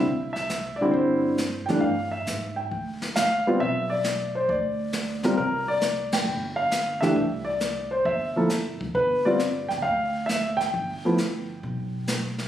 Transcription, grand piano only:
X:1
M:4/4
L:1/8
Q:"Swing" 1/4=135
K:Gmix
V:1 name="Grand piano"
e e2 d c3 g | f e2 g2 z f2 | e d2 c d3 z | _B d2 g2 f2 e- |
e d2 c e3 z | B d2 g f2 e g- | g6 z2 |]
V:2 name="Grand piano"
z3 [D,G,CE]3 z [E,G,A,D] | z6 z [G,B,CF] | z6 z [G,CF_B] | z6 z [E,A,DG] |
z4 z [F,_B,EA] z2 | z [G,B,CF] z6 | z [F,A,B,E] z6 |]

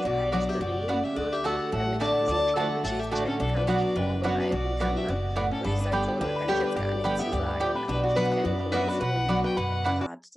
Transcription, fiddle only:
X:1
M:4/4
L:1/8
Q:"Swing" 1/4=214
K:Bm
V:1 name="Fiddle"
d3 e d3 e | d e f2 f2 a2 | a2 f2 f e d A | A B d2 B2 c B |
d3 e d3 A | A B d2 B2 c B | d3 e d3 B | B d f2 d2 e d |
f3 g f3 d |]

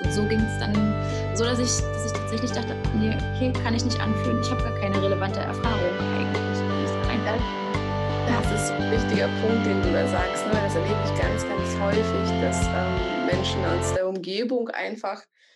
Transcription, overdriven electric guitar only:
X:1
M:4/4
L:1/8
Q:1/4=86
K:Gmix
V:1 name="Overdriven electric guitar"
z8 | z8 | G, B, B, G, B, G, D B, | G, B, B, G, B, G, D B, |
F,, C, A, F, A, F, C A, |]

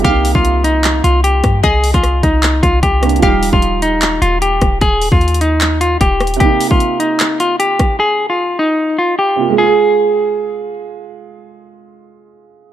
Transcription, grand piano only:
X:1
M:4/4
L:1/8
Q:1/4=151
K:Fm
V:1 name="Grand piano"
[C,B,E]8- | [C,B,E]6- [C,B,E] [C,B,=D] | [F,G,E]8- | [F,G,E]8 |
[C,B,E]8- | [C,B,E]6- [C,B,E] [C,B,F] | [A,FA]8- | [A,FA]8 |]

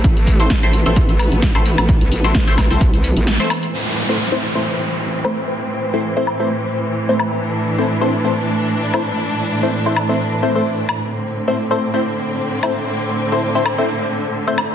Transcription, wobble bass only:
X:1
M:4/4
L:1/16
Q:"Swing 16ths" 1/4=130
K:Am
V:1 name="Wobble bass" clef=bass
A,,,4 A,,,3 A,,,4 A,,,2 A,,,2 A,,,- | A,,, C,, A,,,2 A,,,3 C,,4 A,,,2 z3 | z16 | z16 |
z16 | z16 | z16 | z16 |]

